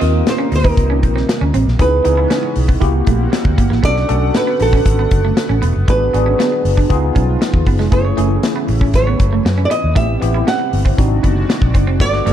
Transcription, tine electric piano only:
Already playing: G4
0.00 A#3 C4 F4 A#4
1.79 B3 D#4 E4 G#4
2.04 B3 D#4 E4 G#4
2.80 A#3 E4 F#4 G4
3.83 C#4 D4 F#4 A4
4.08 C#4 D4 F#4 A4
5.88 B3 D4 F#4 G#4
6.13 B3 D4 F#4 G#4
6.90 B3 D#4 F4 G#4
7.91 A3 C#4 E4 G#4
8.16 A3 C#4 E4 G#4
9.95 B3 C4 E4 G4
10.21 B3 C4 E4 G4
10.98 C4 D4 D#4 F#4
12.00 B3 D4 F#4 A4
12.25 B3 D4 F#4 A4

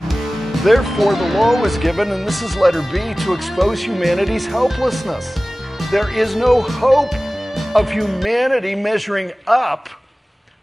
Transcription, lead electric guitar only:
0.86 C6
1.00 G5
1.14 F5
1.19 C5
1.29 D5
1.44 C5
1.59 A4
1.86 A#4
2.28 G4
2.51 G4
3.16 G4
3.38 F4
4.70 C5
5.36 A#4
5.80 G4
6.25 A4
6.69 A#4
6.92 D5
8.22 C5

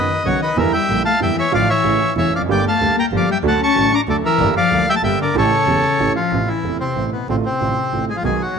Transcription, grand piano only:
0.25 B1 B2 D#3 F#3 B3 F#4
0.57 E2 D3 E3 G3 A#3 E4
0.89 A#1 A#2 D3 G3 A#3 E4
1.20 E2 D3 E3 G3 A#3 E4
1.52 A1 A2 D3 F3 A3 F4
1.83 A1 A2 C#3 E3 A3 E4
2.16 E1 E2 C#3 E3 A3 E4
2.38 E2 F2
2.46 G1 F#2 G2 D3 G3 A#3 G4
2.80 D2 D3 G3 A#3 G4
3.12 G1 G2 D3 G3 A#3 G4
3.43 D2 D3 F#3 A3 F#4
3.75 A1 A2 D3 F#3 A3 F#4
4.07 D2 D3 F#3 A3 F#4
4.40 G1 G2 D3 G3 A#3 G4
4.71 D2 D3 G3 A#3 G4
5.03 G1 G2 D3 G3 A#3 G4
5.35 A1 A2 E3 A3 C#4 G4
5.67 E1 E2 E3 A3 C#4 G4
6.00 A1 A2 E3 A3 C#4 G4
6.32 A1 A2 C3 A3 B3 E4
6.64 E1 E2 C3 A3 B3 E4
6.96 A1 A2 C3 A3 B3 E4
7.29 A1 A2 D3 A3 C4 F4
7.60 A1 A2 D3 A3 C4 F4
7.93 A1 A2 D3 A3 C4 F4
8.24 B1 B2 D#3 F#3 B3 F#4

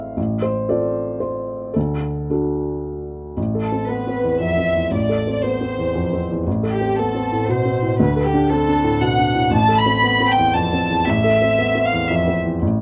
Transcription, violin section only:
3.63 A4
3.89 B4
4.40 E5
4.92 D5
5.44 C5
6.71 G4
6.98 A4
7.49 C5
7.99 B4
8.25 G4
8.50 A4
9.01 F#5
9.52 A5
9.77 B5
10.28 G5
10.55 A5
11.07 E5
11.85 F5
12.10 E5

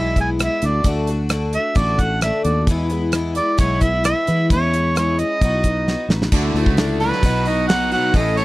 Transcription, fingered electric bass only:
Already playing: B1
0.63 D2
0.85 D2
1.76 A1
2.45 D#2
2.67 E2
3.59 B1
4.28 E3
4.51 E2
5.41 B1
6.09 A1
6.32 D2
6.54 D2
6.67 C#2
7.23 B1
8.14 A1

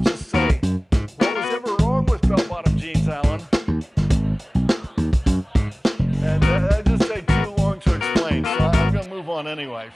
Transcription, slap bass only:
0.21 muted slap bass stroke
0.34 D#2
0.63 F#2
0.92 G#2
1.79 G#1
2.23 B1
2.52 muted slap bass stroke
2.66 G#1
2.95 G#1
3.24 G#2
3.53 muted slap bass stroke
3.68 D#2
3.97 G1
4.11 G#1
4.55 B1
4.84 muted slap bass stroke
4.97 D#2
5.26 F#2
5.55 G#2
5.99 F1
6.13 F#1
6.28 G1
6.42 G#1
6.86 B1
7.15 muted slap bass stroke
7.29 G#1
7.57 G#1
7.87 G#2
8.15 muted slap bass stroke
8.31 D#2
8.59 G1
8.73 G#1

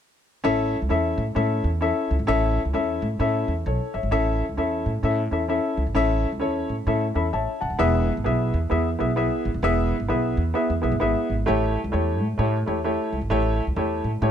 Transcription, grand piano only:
0.44 C#4 E4 A4 E5
0.89 C#4 E4 A4 E5
1.35 C#4 E4 A4 E5
1.81 C#4 E4 A4 E5
2.27 C#4 E4 A4 E5
2.73 C#4 E4 A4 E5
3.19 C#4 E4 A4 E5
3.67 A4 C#5
3.94 C#5 E5
4.11 C#4 E4 A4 E5
4.57 C#4 E4 A4 E5
5.03 C#4 E4 A4 E5
5.31 C#4 E4 A4 E5
5.48 C#4 E4 A4 E5
5.95 C#4 E4 A4 E5
6.40 C#4 E4 A4 C#5
6.87 C#4 E4 A4 E5
7.14 C#4 E4 A4 E5 B5
7.33 C#5 E5 A5
7.61 F#5 A5
7.79 B3 E4 G#4 E5
8.24 B3 E4 G#4 E5
8.70 B3 E4 G#4 E5
8.99 B3 E4 G#4 E5
9.16 B3 E4 G#4 E5
9.63 B3 E4 G#4 E5
10.08 B3 E4 G#4 E5
10.54 B3 E4 G#4 E5
10.82 B3 E4 G#4 E5
11.00 B3 E4 G#4 E5
11.46 A3 E4 G4 C#5
11.92 A3 E4 G4 C#5
12.38 A3 E4 G4 C#5
12.66 A3 E4 G4 C#5
12.84 A3 E4 G4 C#5
13.30 A3 E4 G4 C#5
13.77 A3 E4 G4 C#5
14.22 A3 E4 G4 C#5

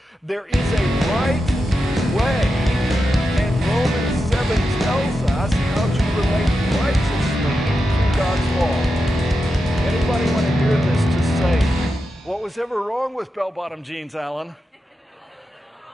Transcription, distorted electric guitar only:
0.53 E2 B2 E3
0.77 F#2 C#3 F#3
1.00 E2 B2 E3
1.25 E2 B2
1.48 E2 B2
1.71 F#2 C#3 F#3
1.95 E2 B2
2.18 E2 B2 E3
2.67 B2 F#3 B3
2.89 C3 G3 C4
3.13 E3 B3 E4
3.37 E2 B2
3.62 E2 B2 E3
3.85 D3 A3 D4
4.08 E2 B2
4.31 E2 B2 E3
4.55 F#2 C#3 F#3
4.80 E2 B2 E3
5.04 E2 B2
5.28 E2 B2
5.52 F#2 C#3 F#3
5.77 E2 B2
5.99 E2 B2 E3
6.47 B2 F#3 B3
6.71 C3 G3 C4
6.93 G2 D3 G3
7.17 D3 A3 D4
7.42 E2 B2 E3
7.66 G2 D3 G3
8.12 E2 B2 E3
11.60 E2 B2
11.64 E3

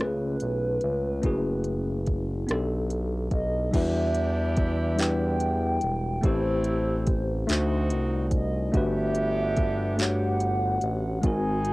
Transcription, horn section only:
3.73 D4 E4 G4
6.23 A3 C4 E4
7.48 C4 D#4 F#4
8.73 B3 D4 G4
11.24 C4 D#4 G#4

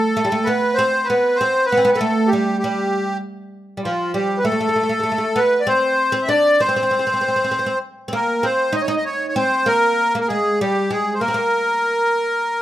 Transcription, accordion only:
Already playing: A4
0.44 B4
0.74 C5
1.04 B4
1.35 C5
1.66 B4
1.92 A4 B4
2.28 G4
2.59 G4
3.84 F4
4.14 G4
4.38 B4
4.44 A4
5.37 B4
5.60 D5
5.68 C5
6.21 E5
6.29 D5
6.60 C5
8.14 A#4
8.45 C5
8.76 D#5
8.82 C#5
8.89 D#5
8.97 D#5
9.05 C#5
9.28 C#5
9.37 C5
9.67 A#4
10.21 A#4
10.28 G#4
10.60 G4
10.91 G#4
11.14 C5
11.20 A#4

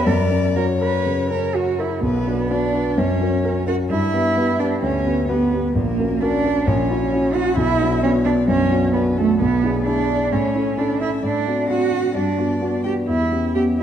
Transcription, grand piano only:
0.06 F#2
0.31 C#4
0.56 F#4
0.81 A#4
1.06 C#3
1.30 C#4
1.54 F#4
1.79 A#4
2.02 B1
2.26 D4 F#4 B4
2.50 D4 F#4 B4
2.73 D4 F#4 B4
2.98 F#2
3.21 C#4 F#4 A#4
3.44 C#4 F#4 A#4
3.67 C#4 F#4 A#4
3.90 G2
4.13 B3 G4 B4
4.37 B3 G4 B4
4.59 B3 G4 B4
4.82 D2
5.06 B3 G4 B4
5.29 B3 G4 B4
5.53 B3 G4 B4
5.75 A#1
5.99 C#4 F#4 A#4
6.22 C#4 F#4 A#4
6.44 C#4 F#4 A#4
6.67 A#1
6.90 C#4 E4 F#4
7.12 C#4 E4 F#4
7.34 C#4 E4 F#4
7.57 B1
7.80 B3 D4 F#4
8.03 B3 D4 F#4
8.25 B3 D4 F#4
8.48 F#2
8.71 B3 D4 F#4
8.94 B3 D4 F#4
9.17 B3 D4 F#4
9.41 B1
9.63 D4 E4 G#4
9.86 D4 E4 G#4
10.10 D4 E4 G#4
10.32 A2
10.55 C#4 E4 A4
10.77 C#4 E4 A4
11.01 C#4 E4 A4
11.23 A2
11.46 C4 D4 F#4
11.69 C4 D4 F#4
11.92 C4 D4 F#4
12.14 G2
12.38 B3 D4 F#4
12.61 B3 D4 F#4
12.85 B3 D4 F#4
13.08 E2
13.32 B3 C#4 G4
13.55 B3 C#4 G4
13.78 B3 C#4 G4

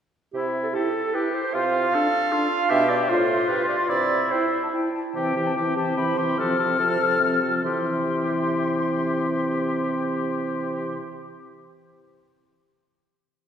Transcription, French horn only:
0.75 E4
1.14 E4
1.94 D4
2.33 D4
2.71 D4
3.09 F4
3.49 F4
4.31 E4
4.74 E4
5.15 E3
5.36 E3
5.57 E3
5.76 E3
5.98 E3
6.18 E3
6.39 F3
6.59 F3
6.79 F3
6.99 F3
7.21 F3
7.43 F3
7.65 E3

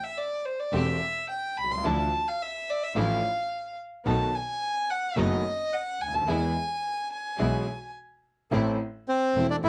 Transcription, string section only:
0.73 A3 C4 G4
1.84 F3 D4 E4
2.96 F3 D4 E4
4.06 A3 B3 D#4
5.16 A3 B3 D#4
6.28 G#3 B3 E4
7.39 G#3 B3 E4
8.52 A3 C4 E4
9.36 A3 C4 E4
9.63 A3 C4 E4

